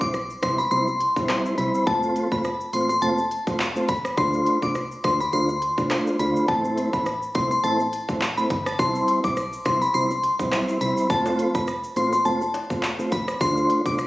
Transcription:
0.00 B1 G3 C4 E4 C5 D6, kick, shaker
0.14 cross-stick, shaker
0.30 shaker
0.42 C2 G3 C4 E4 C5 C6, kick, cross-stick, closed hi-hat, shaker
0.58 B5, shaker
0.71 C2 G3 C4 E4 C5 C6, shaker
0.88 shaker
1.00 closed hi-hat, shaker
1.16 B1 G3 C4 E4 C5, kick, shaker
1.29 cross-stick, clap, shaker
1.46 shaker
1.58 C2 G3 C4 E4 C5 B5, closed hi-hat, shaker
1.75 shaker
1.86 F1 A3 C4 F4 C5 A5, kick, shaker
2.03 shaker
2.16 closed hi-hat, shaker
2.32 F1 A3 C4 F4 C5 B5, kick, shaker
2.44 cross-stick, shaker
2.61 shaker
2.73 A1 A3 C4 F4 C5 C6, closed hi-hat, shaker
2.89 C6, shaker
3.02 F1 A3 C4 F4 C5 A5, shaker
3.18 shaker
3.31 closed hi-hat, shaker
3.47 F1 A3 C4 F4 C5, kick, shaker
3.60 clap, shaker
3.76 A3 C4 F4 C5, shaker
3.89 E1 B5, kick, closed hi-hat, shaker
4.05 cross-stick, shaker
4.17 D2 A3 D4 F4 C5 C6, kick, shaker
4.33 shaker
4.46 closed hi-hat, shaker
4.62 C2 A3 D4 F4 C5 D6, kick, shaker
4.75 cross-stick, shaker
4.91 shaker
5.04 D2 A3 D4 F4 C5 C6, kick, cross-stick, closed hi-hat, shaker
5.20 B5, shaker
5.33 D2 A3 D4 F4 C5 C6, shaker
5.49 shaker
5.62 closed hi-hat, shaker
5.78 C2 A3 D4 F4 C5, kick, shaker
5.91 cross-stick, clap, shaker
6.07 shaker
6.19 D2 A3 D4 F4 C5 B5, closed hi-hat, shaker
6.36 shaker
6.48 A1 A3 C4 E4 C5 A5, kick, shaker
6.65 shaker
6.78 closed hi-hat, shaker
6.93 A1 A3 C4 E4 C5 B5, kick, shaker
7.06 cross-stick, shaker
7.22 shaker
7.35 C2 A3 C4 E4 C5 C6, kick, closed hi-hat, shaker
7.51 C6, shaker
7.64 A1 A3 C4 E4 C5 A5, shaker
7.80 shaker
7.93 closed hi-hat, shaker
8.09 A1 A3 C4 E4 C5, kick, shaker
8.21 clap, shaker
8.37 A3 C4 E4 C5 B5, shaker
8.50 G1, kick, closed hi-hat, shaker
8.66 A5, cross-stick, shaker
8.79 C2 G3 C4 E4 C5 C6, kick, shaker
8.95 shaker
9.08 closed hi-hat, shaker
9.24 B1 G3 C4 E4 C5 D6, kick, shaker
9.37 cross-stick, shaker
9.53 shaker
9.65 C2 G3 C4 E4 C5 C6, kick, cross-stick, closed hi-hat, shaker
9.82 B5, shaker
9.94 C2 G3 C4 E4 C5 C6, shaker
10.11 shaker
10.23 closed hi-hat, shaker
10.39 B1 G3 C4 E4 C5, kick, shaker
10.52 cross-stick, clap, shaker
10.68 shaker
10.81 C2 G3 C4 E4 C5 B5, closed hi-hat, shaker
10.97 shaker
11.10 F1 A3 C4 F4 C5 A5, kick, shaker
11.26 high timbale, shaker
11.39 closed hi-hat, shaker
11.55 F1 A3 C4 F4 C5 B5, kick, shaker
11.67 cross-stick, shaker
11.84 shaker
11.96 A1 A3 C4 F4 C5 C6, closed hi-hat, shaker
12.13 C6, shaker
12.25 F1 A3 C4 F4 C5 A5, shaker
12.41 shaker
12.54 closed hi-hat, high timbale, shaker
12.70 F1 A3 C4 F4 C5, kick, shaker
12.83 clap, shaker
12.99 A3 C4 F4 C5, shaker
13.12 E1 B5, kick, closed hi-hat, shaker
13.28 cross-stick, shaker
13.41 D2 A3 D4 F4 C5 C6, kick, shaker
13.57 shaker
13.70 closed hi-hat, shaker
13.86 C2 A3 D4 F4 C5 D6, kick, shaker
13.98 cross-stick, shaker

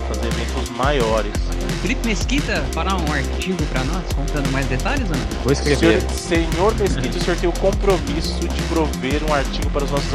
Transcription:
Already playing: C2 C4 F4 C5
0.14 closed hi-hat, ride
0.23 snare, closed hi-hat
0.31 snare, closed hi-hat, ride
0.49 snare, closed hi-hat, ride
0.57 snare, ride
0.66 closed hi-hat, ride
0.74 snare
0.83 kick, snare, closed hi-hat, ride
1.00 snare, closed hi-hat, ride
1.09 kick, snare
1.18 snare, closed hi-hat, ride
1.35 F1 G4, kick, closed hi-hat, ride
1.52 snare, closed hi-hat, ride
1.60 snare, closed hi-hat
1.69 snare, closed hi-hat, ride
1.86 F1, closed hi-hat, ride
2.04 snare, closed hi-hat, ride
2.12 snare
2.21 F1, kick, closed hi-hat, ride
2.29 snare
2.38 snare, closed hi-hat, ride
2.47 kick, snare
2.55 C2, snare, closed hi-hat, ride
2.64 snare
2.72 closed hi-hat, ride
2.90 closed hi-hat, ride
2.99 snare, closed hi-hat
3.06 snare, closed hi-hat, ride
3.24 closed hi-hat, ride
3.33 snare
3.41 closed hi-hat, ride
3.50 snare
3.59 G1, kick, snare, closed hi-hat, ride
3.76 snare, closed hi-hat, ride
3.85 kick, snare
3.93 snare, closed hi-hat, ride
4.10 F1, kick, closed hi-hat, ride
4.27 snare, closed hi-hat, ride
4.37 snare, closed hi-hat
4.45 snare, closed hi-hat, ride
4.62 F1, snare, closed hi-hat, ride
4.72 snare
4.79 snare, closed hi-hat, ride
4.88 snare, ride
4.97 F1, kick, snare, closed hi-hat
5.06 ride
5.14 snare, closed hi-hat, ride
5.23 kick, snare
5.31 C2, snare, closed hi-hat, ride
5.40 snare
5.48 closed hi-hat, ride
5.66 closed hi-hat, ride
5.74 snare, closed hi-hat
5.83 snare, closed hi-hat, ride
6.00 closed hi-hat, ride
6.09 snare, closed hi-hat
6.18 closed hi-hat, ride
6.26 snare
6.35 C2, kick, snare, closed hi-hat, ride
6.43 snare
6.52 snare, closed hi-hat, ride
6.61 kick, snare
6.69 snare, closed hi-hat, ride
6.78 closed hi-hat
6.86 F1 F3 C5, kick, closed hi-hat, ride
7.04 F3, snare, closed hi-hat, ride
7.12 snare, closed hi-hat
7.21 F4, snare, closed hi-hat, ride
7.38 F1 F3, closed hi-hat, ride
7.55 C4, snare, closed hi-hat, ride
7.64 snare
7.72 F1 G#3, kick, closed hi-hat, ride
7.81 snare
7.90 F4, snare, closed hi-hat, ride
7.98 kick, snare
8.07 C2 F3, snare, closed hi-hat, ride
8.16 snare
8.24 F3, closed hi-hat, ride
8.42 C4, closed hi-hat, ride
8.50 snare, closed hi-hat
8.59 F4, snare, closed hi-hat, ride
8.76 F3, closed hi-hat, ride
8.85 snare
8.93 F3, closed hi-hat, ride
9.02 snare
9.11 G1 G#3, kick, snare, closed hi-hat, ride
9.28 C4, snare, closed hi-hat, ride
9.36 kick, snare
9.45 G3, snare, closed hi-hat, ride
9.62 F1 F3, kick, closed hi-hat, ride
9.80 F3, snare, closed hi-hat, ride
9.88 snare, closed hi-hat
9.97 F4, snare, closed hi-hat, ride

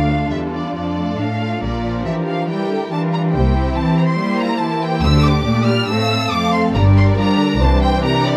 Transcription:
Already playing: D2 A3 D4 F4 D5 F5
0.10 A4
0.31 E2 G3 E5
0.54 D5
0.75 F2 F3 A4 D5
0.97 A3
1.18 A2 D4 F5
1.40 F4
1.62 A#1 A#2 G3 D4 A#4 D5
1.84 F3
2.05 E3 G4 E5
2.27 F5
2.48 E3 G3 E4 G4 A#4 G5
2.70 D3
2.91 E3 G3 D4 F4 A5
3.13 A#5
3.34 C2 C3 A#3 E4 G4 C5 G5
3.55 C4
3.76 E3 C4 A5
3.98 A#5
4.08 C6
4.18 G3 A#3 E4 G4
4.40 F4 A#5
4.61 E3 G4 A5
4.82 G5
5.03 D2 D3 A3 D4 E6
5.25 D6
5.46 A#2 A3 D5
5.67 G3 F6
5.88 A2 A3 C4 A4 F5 E6
6.11 C4
6.32 F2 A3 F5 D6
6.54 C6
6.74 G1 G2 G3 D4 A#4 D5 A#5
6.97 C6
7.17 F3 G3 D4 A#5
7.38 D3
7.59 C2 E3 C5 A5
7.82 G5
8.02 C3 G4 A#4 A#5
8.25 D5

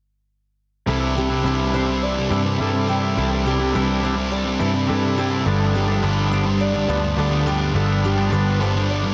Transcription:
0.86 C2 C3 E3 G3 C4 D4 E4 A4
1.00 G3 D4 E4
1.15 C3 G3 C4 G4
1.30 G3 C4 D4 E4
1.43 C2 C3 E3 G3 C4 D4 E4 B4
1.72 C3 E3 G3 D4 E4 C5
1.76 C4
1.86 G3 C4, muted clean electric guitar stroke
2.02 D5
2.15 G3 C4
2.29 G2 C3 E3 G3 C4 D4 E4 B4
2.44 G3 C4, muted clean electric guitar stroke
2.58 G2 C3 E3 G3 C4 D4 E4 A4
2.73 G3 C4
2.87 C3 E3 G3 C4 D4 E4 G4
3.01 G3 D4 E4
3.16 C2 C3 E3 G3 C4 D4 E4 A4
3.31 G3 D4 E4
3.45 C3 G3 C4 G4
3.59 G3 C4 D4 E4
3.73 C2 C3 E3 G3 C4 D4 E4 B4
4.01 C3 E3 G3 C4 D4 E4 C5
4.16 G3 C4, muted clean electric guitar stroke
4.31 D5
4.44 G3 C4
4.59 G2 C3 E3 G3 C4 D4 E4 B4
4.73 G3 C4, muted clean electric guitar stroke
4.87 G2 C3 E3 G3 C4 D4 E4 A4
5.02 G3 C4
5.16 C3 E3 G3 C4 D4 E4 G4
5.31 G3 D4 E4
5.44 G1 G2 D3 F3 G3 B3 D4 A4
5.59 F3 B3 D4
5.73 G2 D3 G3 G4
5.87 D3 F3 G3 B3 D4
6.01 G1 G2 D3 F3 G3 B3 D4 B4
6.30 G2 D3 F3 G3 B3 D4 C5
6.44 D3 G3, muted clean electric guitar stroke
6.60 D5
6.73 D3 G3
6.87 D2 G2 D3 F3 G3 B3 D4 B4
7.02 D3 G3, muted clean electric guitar stroke
7.16 D2 G2 D3 F3 G3 B3 D4 A4
7.31 D3 G3
7.45 G2 D3 F3 G3 B3 D4 G4
7.59 F3 B3 D4
7.73 G1 G2 D3 F3 G3 B3 D4 A4
7.87 F3 B3 D4
8.03 G2 D3 G3 G4
8.17 D3 F3 G3 B3 D4
8.30 G1 G2 D3 F3 G3 B3 D4 B4
8.59 G2 D3 F3 G3 B3 D4 C5
8.73 G3, muted clean electric guitar stroke
8.77 D3
8.90 D5
9.03 D3 G3

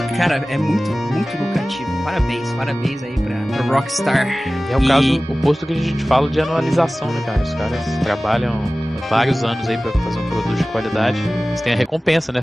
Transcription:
Already playing: C#4 D4 A#4 F5
0.11 A#2 G5
0.25 F5, snare, closed hi-hat
0.43 A#2 C5
0.58 G#2 A#4, closed hi-hat
0.78 C5
0.90 A#2 A#4, closed hi-hat
1.11 G4
1.23 C4 D4 F4, closed hi-hat
1.40 G3
1.54 snare, closed hi-hat
1.59 A#4
1.87 F2, open hi-hat
2.19 A#2, kick, closed hi-hat
2.52 closed hi-hat
2.69 A#2
2.84 snare, closed hi-hat
3.01 A#2
3.17 G#2, kick, closed hi-hat
3.49 A#2 C#5 F5 G#5, closed hi-hat
3.69 F5
3.81 C#5, snare, closed hi-hat
3.99 G3, snare
4.03 A#4
4.13 snare, closed hi-hat
4.17 G#4
4.45 F2, snare, open hi-hat
4.50 G4
4.77 D#2 D#4 G4 C#5, kick, closed hi-hat
5.10 closed hi-hat
5.28 D#2
5.43 snare, closed hi-hat
5.60 D#2
5.75 C#2, closed hi-hat
5.93 snare
6.07 D#2, closed hi-hat
6.40 D#5, closed hi-hat
6.57 C3 A#4
6.72 snare, closed hi-hat
6.76 F4
6.93 D#5
7.04 A#2, open hi-hat
7.08 A#4
7.25 F4
7.36 D#2, kick, closed hi-hat
7.40 D#5
7.58 A#4
7.69 C4 D4 F4, closed hi-hat
7.86 D#2
8.01 G#3 C4 D#4, snare, closed hi-hat
8.19 D#2, snare
8.33 C#2, closed hi-hat
8.65 D#2, closed hi-hat
8.98 closed hi-hat
9.02 C5 D#5 G5
9.15 C3, snare
9.30 snare, closed hi-hat
9.35 F5
9.51 G5
9.62 A#2 F5, open hi-hat
9.84 C5
9.94 A#1 D4 G#4 C#5, kick, closed hi-hat
9.99 A#4
10.15 C5
10.27 A#4, closed hi-hat
10.45 A#1 G4
10.59 snare, closed hi-hat
10.63 F4
10.77 A#1 G4
10.91 G#2 F4, closed hi-hat
11.13 C4
11.24 A#1 D4, closed hi-hat
11.56 closed hi-hat
11.74 G2

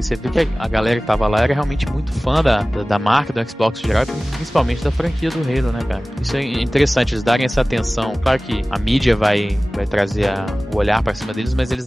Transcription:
Already playing: D#1 F#3 A#3 D#4 F4 F5
0.15 closed hi-hat
0.27 D#1 F#3 A#3 D#4 F#4, kick
0.39 F1, snare, clap, closed hi-hat
0.64 D#1, kick, closed hi-hat
0.76 F#3 A#3 D#4 F4
0.89 closed hi-hat
1.13 D#1, closed hi-hat
1.37 D#2, snare, clap, closed hi-hat
1.63 F1, closed hi-hat
1.75 A1
1.87 A#1 G#3 A#3 C#4 F4 A#4 G#5, kick, closed hi-hat
2.12 closed hi-hat
2.24 G#1, kick
2.36 A#1, snare, clap, closed hi-hat
2.60 A#1 G#3 A#3 C#4 F4, kick, closed hi-hat
2.73 G#3 A#3 C#4 F4
3.84 C#2 C#3 A#3 C#4 F4 G#4 A#4, kick, closed hi-hat, crash, downlifter
3.96 closed hi-hat
4.08 A#3 C#4 F4 G#4 A#4, closed hi-hat
4.21 C#3, kick, closed hi-hat
4.33 snare, clap, closed hi-hat
4.46 closed hi-hat
4.57 C#2 A#3 C#4 F4 G#4 A#4, kick, closed hi-hat
4.70 closed hi-hat
4.82 C#2, kick, closed hi-hat
4.95 closed hi-hat
5.06 A#1, kick, closed hi-hat
5.19 closed hi-hat
5.31 snare, clap, closed hi-hat
5.44 closed hi-hat
5.56 A1, open hi-hat
5.68 closed hi-hat
5.80 A#1 G#3 A#3 D4 F4 G#4 A#4, kick, closed hi-hat
5.93 closed hi-hat
6.05 closed hi-hat
6.17 A#2, kick, closed hi-hat
6.29 A#3 D4 F4 G#4 A#4, snare, clap, closed hi-hat
6.42 closed hi-hat
6.54 A#1 A#3 D4 F4 G#4 A#4, kick, closed hi-hat
6.66 closed hi-hat
6.79 A#1, kick, closed hi-hat
6.91 closed hi-hat
7.03 G#1, kick, closed hi-hat
7.16 closed hi-hat
7.28 snare, clap, closed hi-hat
7.40 closed hi-hat
7.53 D1, open hi-hat
7.65 closed hi-hat
7.77 D#1 F#3 A#3 D#4 F4 F#4 A#4 F5, kick, closed hi-hat
7.90 closed hi-hat
8.02 A#3 D#4 F4 F#4 A#4, closed hi-hat
8.14 D#2, kick, closed hi-hat
8.26 snare, clap, closed hi-hat
8.39 closed hi-hat
8.51 F1 A#3 D#4 F4 F#4 A#4, kick, closed hi-hat
8.64 closed hi-hat
8.76 F1, kick, closed hi-hat
8.88 closed hi-hat
9.00 D#1, kick, closed hi-hat
9.13 closed hi-hat
9.24 snare, clap, closed hi-hat
9.37 closed hi-hat
9.49 A1, open hi-hat
9.62 closed hi-hat
9.74 A#1 G#3 A#3 C#4 F4 G#4 A#4, kick, closed hi-hat
9.86 closed hi-hat
9.99 closed hi-hat
10.11 A#2, kick, closed hi-hat
10.23 A#3 C#4 F4 G#4 A#4, snare, clap, closed hi-hat
10.36 closed hi-hat
10.48 A#1 A#3 C#4 F4 G#4 C#5, kick, closed hi-hat
10.60 closed hi-hat
10.72 A#1, kick, closed hi-hat
10.85 closed hi-hat
10.97 G#1, kick, closed hi-hat
11.09 closed hi-hat
11.21 snare, clap, closed hi-hat
11.34 closed hi-hat
11.46 C2, open hi-hat
11.59 closed hi-hat
11.71 C#2 C#3 A#3 C#4 F4 G#4 A#4, kick, closed hi-hat

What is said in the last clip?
Você vê que a galera que tava lá era realmente muito fã da, da, da marca do Xbox em geral e principalmente da franquia do Halo, né, cara? Isso é interessante, eles darem essa atenção. Claro que a mídia vai, vai trazer a, o olhar para cima deles, mas eles